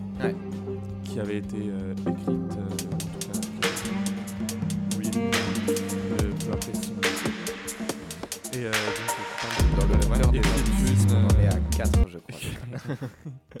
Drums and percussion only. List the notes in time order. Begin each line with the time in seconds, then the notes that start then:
2.79 closed hi-hat
2.92 muted conga, low conga
3.00 closed hi-hat
3.21 closed hi-hat
3.34 high conga, shaker
3.43 closed hi-hat
3.64 snare, clap, closed hi-hat
3.76 shaker
3.84 closed hi-hat, high conga
4.06 closed hi-hat
4.28 shaker
4.40 high conga
4.49 closed hi-hat
4.62 low conga
4.70 closed hi-hat
4.91 closed hi-hat
5.04 high conga, shaker
5.13 closed hi-hat
5.34 snare, clap, closed hi-hat
5.55 closed hi-hat, high conga
5.68 muted conga, shaker
5.76 closed hi-hat
5.89 shaker
5.99 muted conga
6.10 high conga
6.19 kick, closed hi-hat
6.31 muted conga, low conga
6.40 closed hi-hat
6.53 kick
6.62 closed hi-hat
6.74 high conga, shaker
6.83 closed hi-hat
7.04 snare, clap, closed hi-hat
7.17 shaker
7.25 kick, closed hi-hat, high conga
7.47 closed hi-hat
7.68 shaker
7.80 high conga
7.89 kick, closed hi-hat
8.02 low conga
8.11 closed hi-hat
8.23 kick
8.32 closed hi-hat
8.44 high conga, shaker
8.53 closed hi-hat
8.74 snare, clap, closed hi-hat
8.96 closed hi-hat, high conga
9.08 muted conga, shaker
9.38 snare
9.51 snare
9.60 kick, closed hi-hat
9.72 muted conga, low conga
9.81 closed hi-hat
9.93 kick, muted conga
10.02 closed hi-hat
10.15 high conga, shaker
10.23 kick, closed hi-hat, muted conga
10.44 snare, clap, closed hi-hat, muted conga
10.57 shaker
10.66 closed hi-hat, high conga
10.78 muted conga
10.87 closed hi-hat
11.00 muted conga
11.08 shaker
11.22 high conga
11.29 kick, closed hi-hat, muted conga
11.43 low conga
11.51 closed hi-hat, muted conga
11.72 closed hi-hat
11.85 muted conga, high conga, shaker
11.94 kick, closed hi-hat